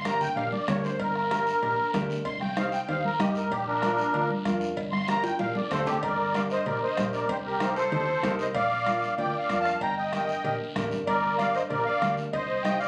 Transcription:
Already playing: G1
0.05 D4 G4 A#4 A#5, bombo rim, cowbell, high conga, short guiro
0.21 G5, low conga, short guiro
0.36 A#1 D4 G4 A#4 F5, cowbell, high conga, long guiro
0.52 D5, high conga
0.68 D2 D4 G4 A#4 C#5, bombo low, bombo rim, cowbell, high conga, low conga, low timbale, short guiro
0.83 C5, short guiro
0.99 G1 A#4, bombo low, cowbell, long guiro
1.15 bombo rim
1.31 D4 G4 A#4, bombo rim, cowbell, high conga, short guiro
1.47 short guiro
1.62 A#1 D4 G4 A#4, cowbell, high conga, long guiro
1.94 D2 D4 G4 A#4, bombo low, bombo rim, cowbell, high conga, low timbale, short guiro
2.10 short guiro
2.25 C2 C6, bombo low, cowbell, high conga, long guiro
2.41 G5, bombo rim, high conga
2.57 D#4 G4 C5 F5, bombo rim, cowbell, high conga, short guiro
2.72 G5, short guiro
2.88 D#2 D#4 G4 C5 F5, cowbell, high conga, long guiro
3.04 A#4, high conga
3.19 G2 D#4 G4 D#5, bombo low, bombo rim, cowbell, high conga, low conga, short guiro
3.35 A#4, short guiro
3.51 A#1 G4, bombo low, cowbell, high conga, long guiro
3.67 D4 A#4
3.82 D4 F4 A#4, bombo rim, cowbell, high conga, short guiro
3.98 short guiro
4.14 D2 D4 F4 A#4, cowbell, high conga, long guiro
4.30 high conga
4.45 F2 D4 F4 A#4, bombo low, bombo rim, cowbell, high conga, short guiro
4.61 short guiro
4.77 G1, bombo low, cowbell, high conga, long guiro
4.92 C6, bombo rim, high conga
5.08 D4 G4 A#4 A#5, bombo rim, cowbell, high conga, short guiro
5.24 G5, high timbale, short guiro
5.39 A#1 D4 G4 A#4 F5, cowbell, high conga, high timbale, long guiro
5.55 D5, high conga, low timbale
5.71 D2 D4 G4 A4 C5, bombo low, bombo rim, cowbell, short guiro
5.86 G4, low conga, low timbale, short guiro
6.03 G1 A#4 D5, bombo low, cowbell, high conga, long guiro
6.34 D4 G4 A#4 D5 F5, bombo rim, cowbell, high conga, short guiro
6.50 C5 D#5, short guiro
6.66 A#1 D4 G4 A#4 D5, cowbell, high conga, low conga, long guiro
6.82 C5 D#5
6.97 A#1 D4 G4 A#4, bombo low, bombo rim, cowbell, high conga, short guiro
7.13 A#4 D5, short guiro
7.29 C2 G4 C5, bombo low, cowbell, high conga, long guiro
7.45 G4 A#4
7.60 D#4 G4 C5, bombo rim, cowbell, high conga, short guiro
7.76 A4 C5, short guiro
7.92 D#2 D#4 G4 C5, cowbell, high conga, low conga, long guiro
8.23 C2 D#4 G4 A#4, bombo low, bombo rim, cowbell, high conga, low conga, low timbale, short guiro
8.39 C5 D#5, short guiro
8.55 A#1 D5 F5, bombo low, cowbell, high conga, long guiro
8.86 D4 F4 A#4, bombo rim, cowbell, high conga, short guiro
9.02 short guiro
9.18 D2 D4 F4 A#4 D5 G5, cowbell, high conga, low conga, long guiro
9.38 D5 F5
9.49 F2 D4 F4 A#4, bombo low, bombo rim, cowbell, high conga, short guiro
9.61 F5 A5
9.65 bombo rim, short guiro
9.81 G1 G5 A#5, bombo low, cowbell, high conga, long guiro
9.97 D#5 G5
10.12 D4 G4 A#4, bombo rim, cowbell, high conga, short guiro
10.29 short guiro
10.44 A#1 D4 G4 A#4, cowbell, high conga, low conga, long guiro
10.75 A1 D4 G4 A#4, bombo low, bombo rim, cowbell, high conga, low conga, low timbale, short guiro
10.91 G1, short guiro
11.07 G1 A#4 D5, bombo low, cowbell, high conga, long guiro
11.38 D4 G4 A#4 D5 F5, bombo rim, cowbell, high conga, short guiro
11.54 C5 D#5, short guiro
11.69 A#1 D4 G4 A#4 D5, cowbell, high conga, low conga, long guiro
11.85 D5 F5
12.01 D2 D4 G4 A#4, bombo low, bombo rim, cowbell, high conga, short guiro
12.17 short guiro
12.33 C2 C5 D#5, bombo low, cowbell, high conga, low conga, long guiro
12.63 D#4 G4 C5 D#5 G5, bombo rim, cowbell, high conga, short guiro
12.79 D5 F5, short guiro

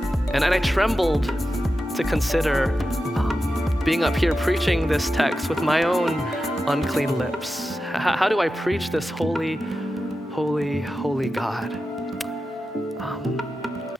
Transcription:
Already playing: C4 E4 G4 A4 C5 A5 E6
0.02 F1 D4, low conga, shaker
0.14 kick, high conga, shaker
0.28 D5
0.39 djembe tone, shaker
0.53 F4, djembe slap, shaker
0.64 C4 E4 G4 A4, kick, mid tom, shaker
0.78 C4
0.88 djembe bass, low conga, shaker
1.03 G1 F4, shaker
1.14 A#3 D4 F4 A4 G5 D6, kick, high conga, shaker
1.28 D4, cross-stick
1.39 djembe bass, shaker
1.54 F4, djembe tone, high conga, shaker
1.64 kick, low conga, shaker
1.79 D4, djembe slap, djembe tone
1.90 high conga, shaker
2.04 G1 D4, low conga, shaker
2.16 kick, mid tom, djembe tone, shaker
2.30 D5
2.41 high conga, shaker
2.54 F4, djembe tone, low conga, shaker
2.66 A#3 D4 F4 A4, kick, shaker
2.79 C4, djembe slap, djembe tone, low conga, djembe bass
2.90 high conga, shaker
3.05 F4, mid tom, shaker
3.16 D2 A3 D4 F4 A4 D5 F5, kick, high conga, shaker
3.30 D4, cross-stick
3.42 djembe bass, shaker
3.56 F4, high conga, djembe tone, shaker
3.67 kick, low conga, shaker
3.81 D4, djembe slap, djembe tone
3.92 high conga, shaker
4.06 D2 D4, low conga, shaker
4.17 kick, high conga, shaker
4.31 D5
4.42 djembe tone, shaker
4.56 F4, djembe slap, shaker
4.67 A3 D4 F4 A4, kick, mid tom, shaker
4.82 C4
4.93 low conga, djembe bass, shaker
5.07 C2 F4, shaker
5.18 A#3 D4 E4 G4 A#4 E5 G5 C6, high conga, shaker
5.32 D4, cross-stick
5.43 djembe bass, shaker
5.57 E4, cross-stick, high conga, djembe tone, shaker
5.69 low conga, shaker
5.82 D4, djembe slap, djembe tone
5.93 high conga, shaker
6.08 D4, cross-stick, low conga, shaker
6.18 mid tom, djembe tone, shaker
6.33 D5
6.44 D4, djembe slap, high conga, shaker
6.58 C4, djembe tone, low conga, shaker
6.69 D5, shaker
6.82 G4, djembe slap, djembe tone, djembe bass, low conga
6.94 D5, high conga, shaker
7.08 A4, mid tom, shaker
7.20 F2 F3 A3 C4 E4 G4 C5 G5 A5, high conga
7.34 cross-stick
7.59 high conga
7.70 low conga
7.96 high conga
8.09 low conga
8.21 high conga
8.71 F2 A3 C4 E4 G4
8.96 low conga
9.21 G2 G3 A#3 D4 F4 A4, high conga
9.35 cross-stick
9.61 high conga
9.71 low conga
9.97 high conga
10.11 low conga
10.47 high conga
10.61 low conga
10.73 G2 A#3 D4 F4 A4
10.87 low conga
10.97 high conga
11.23 A3 D4 F4 A4 E5 F5, high conga
11.37 cross-stick
11.62 high conga
11.74 low conga
11.98 high conga
12.13 low conga
12.24 high conga
12.74 A3 D4 F4 A4
13.00 low conga
13.25 C3 A#3 C4 D4 E4 G4 D5, high conga
13.39 cross-stick
13.64 cross-stick, high conga
13.75 low conga

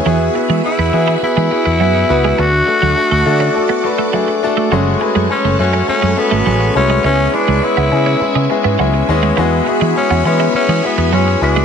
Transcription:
Already playing: E5
0.05 E2 E3 B3 E4 F#4 G#4 F#5 B5
0.34 B3 E4 F#4 G#4, muted clean electric guitar stroke
0.49 E3 G#3
0.63 B3 E4 F#4 B4
0.79 E2 B3
0.93 E3 B3 E4 F#4 G#4, muted clean electric guitar stroke
1.08 E4
1.22 B3 E4 F#4 B4, muted fretless electric bass stroke
1.37 E3 G#3
1.51 B3 E4 F#4 G#4, muted clean electric guitar stroke
1.66 E2 B3
1.80 F#2 F#3 B3 E4 F#4 G#4
1.95 muted clean electric guitar stroke
2.09 C#2 B3 E4 F#4 B4
2.24 G#3
2.38 D2 A3 D4 F#4 A4 D5 D6
2.67 A3 D4 F#4 A4, muted clean electric guitar stroke
2.82 D2 F#3
2.97 A3 D4 F#4 A4
3.11 D2 A3
3.26 D3 A3 D4 F#4 A4, muted clean electric guitar stroke
3.40 C#4
3.55 A3 D4 F#4 A4
3.69 B3
3.84 A3 D4 F#4 B4, muted clean electric guitar stroke
3.98 A3
4.13 F#3 A3 D4 F#4 G#4
4.28 muted clean electric guitar stroke
4.43 A3 D4 F#4 A4
4.57 A3
4.72 F#1 F#3 G#3 A3 C#4 F#4 G#4 A4 F#5 G#5 C#6
5.01 G#3 A3 C#4 F#4 B4, muted clean electric guitar stroke
5.15 F#2 G#3
5.30 G#3 A3 C#4 F#4 G#4
5.45 F#1 A3
5.59 F#2 G#3 A3 C#4 F#4 G#4, muted clean electric guitar stroke
5.73 C#4
5.88 G#3 A3 C#4 F#4 G#4, muted fretless electric bass stroke
6.02 F#2 G#3
6.17 G#3 A3 B3 C#4 F#4 A4, muted clean electric guitar stroke
6.31 G#1 A3
6.46 A1 F#3 G#3 A3 C#4 F#4 G#4
6.60 muted clean electric guitar stroke
6.75 C2 G#3 A3 C#4 F#4 B4
6.90 G#3
7.04 C#2 G#3 B3 C#4 E4 G#4 B4 E5
7.33 G#3 B3 C#4 D4 E4 B4, muted clean electric guitar stroke
7.48 C#2 G#3
7.63 G#3 B3 C#4 E4 G#4
7.77 C#2 B3
7.92 C#3 G#3 B3 C#4 E4 G#4, muted clean electric guitar stroke
8.06 C#4
8.21 G#3 B3 C#4 E4 G#4, muted fretless electric bass stroke
8.35 C#3 G#3
8.50 G#3 B3 C#4 E4 G#4, muted clean electric guitar stroke
8.64 G#2 B3
8.79 C#2 F#3 G#3 B3 C#4 E4 G#4
8.94 muted clean electric guitar stroke
9.09 D#2 G#3 B3 C#4 E4 G#4
9.23 G#3
9.37 E2 E3 G#3 B3 E4 F#4 G#4 F#5 B5
9.66 G#3 B3 E4 F#4 G#4, muted clean electric guitar stroke
9.81 E3 G#3
9.96 G#3 B3 C#4 E4 F#4 G#4
10.10 E2 B3
10.25 E3 G#3 B3 C#4 E4 F#4 B4, muted clean electric guitar stroke
10.40 E4
10.54 G#3 B3 C#4 E4 F#4 G#4, muted fretless electric bass stroke
10.68 E3 G#3
10.84 G#3 B3 E4 F#4 G#4, muted clean electric guitar stroke
10.98 E2 B3
11.12 F#2 F#3 G#3 B3 C#4 E4 F#4 G#4
11.28 muted clean electric guitar stroke
11.41 C#2 G#3 B3 D4 E4 F#4 G#4
11.56 G#3

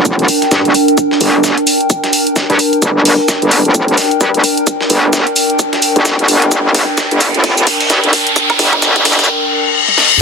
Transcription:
Already playing: F1 D4 A#4 G5
0.05 kick, closed hi-hat, shaker
0.19 closed hi-hat
0.28 open hi-hat, shaker
0.42 snare, closed hi-hat
0.51 G2, kick, snare, closed hi-hat, shaker
0.65 G1, closed hi-hat
0.74 open hi-hat, shaker
0.88 closed hi-hat
0.98 kick, closed hi-hat, shaker
1.11 snare
1.21 G1, open hi-hat, shaker
1.44 kick, snare, closed hi-hat, shaker
1.58 closed hi-hat
1.67 open hi-hat, shaker
1.81 closed hi-hat
1.90 kick, closed hi-hat, shaker
2.04 snare, closed hi-hat
2.13 open hi-hat, shaker
2.27 closed hi-hat
2.36 kick, snare, closed hi-hat, shaker
2.50 G2, closed hi-hat
2.59 open hi-hat, shaker
2.73 closed hi-hat
2.82 G1, kick, closed hi-hat, riser, shaker
3.05 open hi-hat
3.28 kick, snare, closed hi-hat, shaker
3.42 G1, closed hi-hat
3.51 open hi-hat, shaker
3.65 F1, closed hi-hat
3.75 kick, closed hi-hat, shaker
3.88 closed hi-hat
3.98 snare, open hi-hat, shaker
4.11 closed hi-hat
4.21 G2, kick, closed hi-hat, shaker
4.34 G1, closed hi-hat
4.44 open hi-hat, shaker
4.57 closed hi-hat
4.67 kick, closed hi-hat, shaker
4.81 snare
4.90 G1, open hi-hat, shaker
5.13 kick, snare, closed hi-hat, shaker
5.27 closed hi-hat
5.36 open hi-hat, shaker
5.50 closed hi-hat
5.59 kick, closed hi-hat, shaker
5.73 snare, closed hi-hat
5.82 open hi-hat, shaker
5.96 G1, closed hi-hat
6.05 kick, snare, closed hi-hat, shaker
6.19 G1, closed hi-hat
6.28 G1, open hi-hat, shaker
6.42 closed hi-hat
6.51 G1, kick, closed hi-hat, shaker
6.75 kick, open hi-hat
6.98 kick, snare, closed hi-hat, shaker
7.11 G1, closed hi-hat
7.21 kick, open hi-hat, shaker
7.34 F1, closed hi-hat
7.44 kick, closed hi-hat, open hi-hat
7.57 closed hi-hat, shaker
7.67 kick, open hi-hat
7.81 closed hi-hat, open hi-hat
7.90 G2, kick, snare, closed hi-hat, shaker
8.04 G1, closed hi-hat
8.13 kick, open hi-hat, shaker
8.27 closed hi-hat
8.36 kick, closed hi-hat, shaker
8.50 kick, snare, closed hi-hat, high woodblock
8.59 G1, kick, open hi-hat, shaker
8.73 kick, high woodblock
8.82 kick, snare, closed hi-hat, shaker
8.96 G1, kick, closed hi-hat
9.05 kick, snare, open hi-hat, shaker
9.12 snare, shaker
9.19 kick, snare, shaker
9.24 snare, shaker
9.28 reverse cymbal
9.88 high tom
9.98 snare
10.11 mid tom

